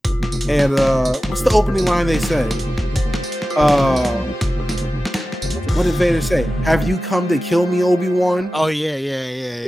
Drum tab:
CC |----------------|----------------|----------------|--------------x-|
HH |x---x---x---x---|x---x---x---x---|x---x---x---x---|x---x---x---x---|
TB |---x--x----x----|---x-------x----|---x--x----x----|---x-------x----|
SD |--o---o-oo---o--|o---o--oo--o--o-|--o--o--oo--o---|o--o---oo-o-----|
BD |o---------------|o-------------o-|o---------------|o-------------o-|

CC |----------------|----------------|
HH |----------------|----------------|
TB |----------------|----------------|
SD |----------------|----------------|
BD |----------------|----------------|